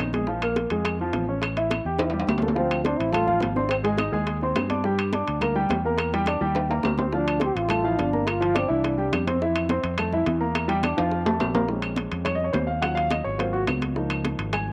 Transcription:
Already playing: A3
0.00 A#1
0.13 G#3 G#4, high bongo, high conga, high timbale
0.27 F3 F4, high bongo, high conga
0.41 A#3 A#4, high conga, high timbale, claves
0.56 high bongo, high conga, high timbale
0.70 F2 G#3 G#4, high conga, high timbale
0.85 high bongo, high conga, high timbale, claves
1.00 F3 F4, high conga
1.13 A1, high bongo, low bongo, high conga, high timbale
1.28 C#4 C#5
1.42 high bongo, high conga, high timbale, claves
1.56 E4 E5, high bongo, high conga, high timbale
1.70 high bongo, high conga, high timbale, claves
1.85 E2 G4 G5, high conga
1.99 E4 E5, high bongo, high conga, high timbale
2.10 G3 G4, high timbale
2.14 high conga
2.20 high timbale
2.27 D2, low bongo, high conga, low timbale, claves
2.38 low timbale
2.42 A3 A#3 A4, low bongo, high conga
2.48 low timbale
2.55 F3 C4 F4 F5, high bongo, high conga
2.71 high conga, high timbale, claves
2.84 C4 D4 C5 C6, high bongo, high conga, high timbale
2.98 A1 E4, high conga, high timbale
3.12 A3 F4 A4 A5, high bongo, high conga, low conga, high timbale, claves
3.27 F3 F4 F5, high conga, low conga
3.40 G#1, high bongo, low bongo, high conga, high timbale, low timbale
3.55 C4 D4 C5 C6, high conga
3.69 C4, high bongo, high conga, high timbale, claves
3.83 G#3 G#4 G#5, high bongo, high conga, high timbale
3.98 D#4 D#5 D#6, high bongo, high conga, high timbale, claves
4.12 D#2 G#3 G#4 G#5, high conga
4.27 high bongo, high conga, high timbale
4.41 C4 C5 C6, high bongo, high conga
4.55 G2, high bongo, low bongo, high conga, high timbale, low timbale, claves
4.70 D4 D5 D6, high bongo, high conga, high timbale
4.84 G3 G4 G5, high bongo, high conga
4.98 high conga, high timbale, claves
5.13 D4 D5 D6, high bongo, high conga, high timbale
5.26 D2, high conga, high timbale
5.41 A#3 A#4 A#5, high bongo, high conga, low conga, high timbale, claves
5.55 G3 G4 G5, high conga
5.69 E2, high bongo, low bongo, high conga, high timbale, low timbale
5.85 A#3 A#4 A#5
5.98 high bongo, high conga, high timbale, claves
6.12 G3 G4 G5, high bongo, high conga, high timbale
6.26 D4 D5 D6, high bongo, high conga, high timbale, claves
6.41 D#2 G3 G4 G5, high conga
6.55 high bongo, high conga, high timbale
6.69 A#3 A#4 A#5, high bongo, high conga, high timbale
6.83 D2, high bongo, low bongo, high conga, low timbale, claves
6.98 C4 C5 C6, high bongo, high conga, low timbale
7.12 F3 D4 F4 F5, high bongo, high conga
7.27 high conga, high timbale, claves
7.40 C4 C5 C6, high bongo, high conga, high timbale
7.44 G4
7.55 A1 F4, high conga, high timbale
7.69 A3 A4 A5, high bongo, high conga, low conga, high timbale, claves
7.83 F3 E4 F4 F5, high conga
7.98 G1 D4, high bongo, low bongo, high conga, high timbale
8.13 A#3 A#4 A#5, high conga
8.27 F4, high bongo, high conga, high timbale, claves
8.40 F3 F4 F5, high bongo, high conga, high timbale
8.54 C4 D4 D5 D6, high bongo, high conga, high timbale, claves
8.68 C2 E3 D4 E4 E5, high conga
8.84 high bongo, high conga, high timbale
8.97 G3 G4 G5, high bongo, high conga
9.12 F2, high bongo, low bongo, high conga, high timbale, claves
9.27 C4 C5 C6, high bongo, high conga, high timbale
9.42 E3 E4 E5, high bongo
9.55 high conga, high timbale, claves
9.69 C4 C5 C6, high bongo, high conga, high timbale
9.84 F2, high conga, high timbale
9.98 A3 A4 A5, high bongo, high conga, low conga, high timbale, claves
10.12 E3 E4 E5, high conga, low conga
10.26 E2, high bongo, low bongo, high conga, high timbale
10.41 A#3 A#4 A#5
10.55 high bongo, high conga, high timbale, claves
10.68 G3 G4 G5, high bongo, high conga, high timbale
10.83 D4 D5 D6, high bongo, high conga, high timbale, claves
10.97 F2 F3 F4 F5, high conga, high timbale
11.12 high bongo, high conga
11.25 A3 A4 A5, high bongo, high conga, low timbale
11.40 A#1, low bongo, high conga, low timbale, claves
11.54 A#3 A#4 A#5, low bongo, high conga, low timbale
11.69 G#3 C4 C#4, high bongo, high conga
11.82 high conga, high timbale, claves
11.96 high bongo, high conga, high timbale
12.11 F2, high conga, high timbale
12.25 C#5, high bongo, high conga, low conga, high timbale, claves
12.35 D#5
12.40 high conga
12.44 C#5
12.53 D#2 C5, high bongo, low bongo, high conga, high timbale, low timbale
12.67 F5
12.81 F#3 C#4 F4 F#5, high bongo, high conga, high timbale, claves
12.95 F5, high bongo, high conga, high timbale
13.11 D#5, high bongo, high conga, high timbale, claves
13.25 G#1 C#5, high conga
13.38 F#3 A#3 C4 F4 C5, high bongo, high conga, high timbale
13.53 F#4, high bongo, high conga
13.67 C#2, high bongo, low bongo, high conga, high timbale, claves
13.82 high bongo, high conga, high timbale
13.95 F3 A#3 D#4, high bongo, high conga
14.10 high conga, high timbale, claves
14.25 high bongo, high conga, high timbale
14.38 G#1, high conga, high timbale
14.53 G#5, high bongo, high conga, low conga, high timbale, claves
14.68 high conga

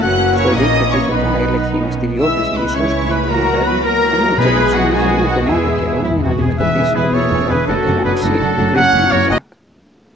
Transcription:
0.01 F#1 E3 A#3 C#4 E4 F#4 F#5 F#6
0.38 C#4 C#5 C#6
0.55 A#1 D#5 D#6
0.92 C#4 C#5 C#6
1.10 B1 D#3 B3 D#4 B4 B5
1.65 D#4
1.83 C#4
2.01 B3
2.20 C#2 E3 G#3 E4 E5 E6
2.38 G#3 C#4
2.56 E3 B3 E4 B4 B5
2.74 E3 G#3 C#4 E4 C#5 C#6
2.96 E3 E4
3.10 G#3 B3 C#4 B4 B5
3.28 E3 F#3 A#3 E4 F#4 A#4 A#5
3.49 F#3 F#4
3.65 E3 B3 E4 B4 B5
3.83 E3 F#3 A#3 F#4 A#4 A#5
4.02 E3 E4
4.21 F#3 F#4
4.38 B1 B2 E3 G#3 B3 E4 G#4 B4 B5
4.56 G#3 G#4
4.73 F#3 B3 E4 F#4 F#5
4.91 D#3 G#3 B3 D#4 F#4 G#4 G#5
5.10 A3 F#4
5.29 F#3 B3 D#4 F#4 F#5
5.47 E2 E3 G#3 B3 E4 G#4 E5
5.56 E2
5.64 E2 G#3 E4
5.71 E2
5.78 E2
5.85 E2 E3 B3
5.94 E2
6.02 E2 G#3 E4
6.10 E2
6.17 E2
6.22 E2 E3 B3 F#4
6.33 E2
6.40 E2 G#3 E4 G#4
6.48 E2
6.57 E1 E2 G#2 E3 B3 E4 G#4 B4 E5 G#5
6.77 E1 E2 B3 E4 G#5
6.95 E1 E2 B3 E4 G#4 B4 G#5
7.13 E1 E2 B3 E4 A4 C#5 G#5
7.31 E1 E2 B3 E4 G#5
7.49 E1 E2 B3 E4 G#4 B4 G#5
7.67 F#1 F#2 F#3 A3 D4 F#4 A4 F#5
7.86 F#1 F#2 A3 D4 F#5
8.04 F#1 F#2 A3 D4 G#4 B4 F#5
8.21 F#1 F#2 A3 D4 E4 F#4 A4 F#5
8.41 F#1 F#2 A3 D4 F#5
8.58 F#1 F#2 A3 D4 F#5
8.75 F#1 F#2 A#2 A#3 C#4 E4 C#5 F#5
8.94 F#1 F#2 A#3 E4 F#5
9.11 F#1 F#2 A#3 E4 A#4 C#5 F#5
9.28 F#1 F#2 A#3 E4 B4 D#5 F#5
9.33 F#4

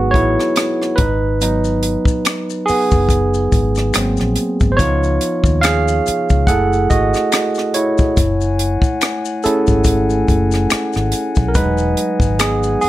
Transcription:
Already playing: G#1 F#3 G#3 B3 D#4 F#4 G#4 B4
0.11 A1 C#5, kick
0.15 E4, closed hi-hat
0.40 cross-stick
0.56 cross-stick, closed hi-hat
0.82 cross-stick
0.96 G#1 B4, kick, closed hi-hat
1.00 D#4
1.41 F#3 B3 D#4, closed hi-hat, maracas
1.64 maracas
1.83 closed hi-hat
2.05 muted fingered electric bass stroke, kick, maracas
2.25 finger snap, cross-stick, closed hi-hat, maracas
2.50 maracas
2.66 B3 G#4, muted fingered electric bass stroke, open hi-hat, maracas
2.91 F#1, kick, maracas
3.09 kick, closed hi-hat, maracas
3.34 maracas
3.52 G#1, kick, closed hi-hat, maracas
3.75 cross-stick, maracas
3.94 G#1 F#3 A#3 C4, finger snap, cross-stick, closed hi-hat, maracas
4.17 A#1, cross-stick, maracas
4.36 closed hi-hat, maracas
4.60 G#1, kick, maracas
4.72 C5
4.77 C#2 F3 B3 D#4 F4 C#5, kick, closed hi-hat, maracas
5.03 maracas
5.21 closed hi-hat, maracas
5.44 D#2, kick, maracas
5.61 G#4 F5, finger snap, cross-stick, closed hi-hat, maracas
5.88 maracas
6.06 muted fingered electric bass stroke, closed hi-hat, maracas
6.29 C#2, kick, maracas
6.47 F#1 A3 E4 G#4 A4 F#5, kick, closed hi-hat, maracas
6.73 maracas
6.90 G#1 F#4 D#5, kick, closed hi-hat, maracas
7.14 cross-stick, maracas
7.32 finger snap, cross-stick, closed hi-hat, maracas
7.55 cross-stick, maracas
7.74 E4 C#5, closed hi-hat
7.98 kick, maracas
8.17 F#1 A3 F#5 G#5, kick, closed hi-hat, maracas
8.41 maracas
8.59 closed hi-hat
8.82 muted fingered electric bass stroke, kick, maracas
9.01 finger snap, cross-stick, closed hi-hat, maracas
9.25 maracas
9.43 A3 C#4 E4 G#4 A4, muted fingered electric bass stroke, closed hi-hat, maracas
9.67 G#1, kick, maracas
9.84 kick, closed hi-hat, maracas
10.10 maracas
10.28 F#1, kick, closed hi-hat, maracas
10.52 cross-stick, maracas
10.70 finger snap, muted fingered electric bass stroke, cross-stick, closed hi-hat, maracas
10.93 G#1, cross-stick, maracas
11.12 closed hi-hat, maracas
11.35 B1, kick, maracas
11.48 A#4
11.55 E1 F#3 G#3 D#4 B4 D#5, kick, closed hi-hat, maracas
11.78 maracas
11.97 closed hi-hat
12.20 G#1, kick, maracas
12.39 B3 G#4, finger snap, cross-stick, closed hi-hat, maracas
12.63 maracas
12.81 B3 G#4, muted fingered electric bass stroke, open hi-hat, maracas

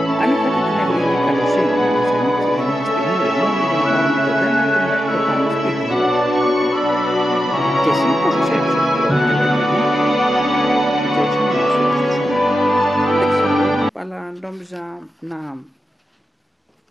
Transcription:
Already playing: A1 A2 E3 C#4
0.07 E3 C#4 E4 A4 C#5 A5 C#6
0.49 F#4
0.90 B1 B2 G#3 D4 G#4 B4 D5 G#5 B5
1.12 F#5
1.32 D5
1.54 E5
1.74 G#3 F#5
1.97 G#5
2.17 F#5
2.38 D5
2.57 C#2 C#3 A3 C#4 A4 C#5 E5 E6
3.01 C#4
3.42 B3 E4 G#4 C#5 C#6
3.85 A3 F#6
4.26 C#4 E5
4.68 C#4
4.89 D5
5.07 G#3 E4 A4 C#5 E6
5.28 D5
5.49 E5
5.89 B1 B2 F#3 D4 F#4 B4 D5 F#5 D6
6.13 A5
6.34 C#6
6.72 F#3 D4 F#4 B4 D5 B5 E6
7.14 D6
7.52 C#2 C#3 E3 C#4 E4 C#5 E5 A#5 C#6
7.94 G#3
8.31 A#3 E4 F#4 E5 G#5 E6
8.71 E4
9.08 D2 D3 F#3 B3 D4 F#4 B4 D5 F#5 F#6
9.51 B3 D6
9.93 D4
10.33 C#4
10.71 B3 D4 F#4 D5 B5
11.11 A4 C#6
11.50 C#4 G#4 B4 E5 D6
11.69 D5
11.88 C#5
12.27 G1 G2 D3 B3 D4 G4 B4 D5 B5
12.31 D4
12.67 A5
13.05 D3 D4 E4 G4 B4 G5 E6
13.44 D4 D6
13.81 A1 A2 E3 A3 C#4 E4 A4 C#5 F#5 B5

